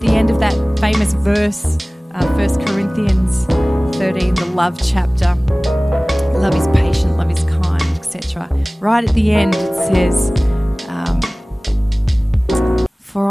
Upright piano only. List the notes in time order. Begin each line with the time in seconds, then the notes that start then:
0.06 E3 B3 C#4 D#4
0.10 G#4
2.20 E3 B3 C#4 D#4
2.24 B4
3.49 E3 B3 C#4 D#4
3.53 G#4
5.50 G#4 C#5
5.66 A#4 D#5
5.92 B4 E5
6.08 G#4 C#5
6.35 F#4 B4
6.49 E3 A#3 C#4 D#4 F#4
6.59 G4
9.35 E4 A#4
9.52 G4 C#5
9.78 A#4 E5
9.92 F#3 A#3 C4 D#4
9.96 G#4
12.49 F#3 A#3 C4 D#4
12.53 F#4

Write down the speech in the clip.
the end of that famous verse, uh, 1 Corinthians 13, the love chapter, love is patient, love is kind, etc. Right at the end, it says, um, For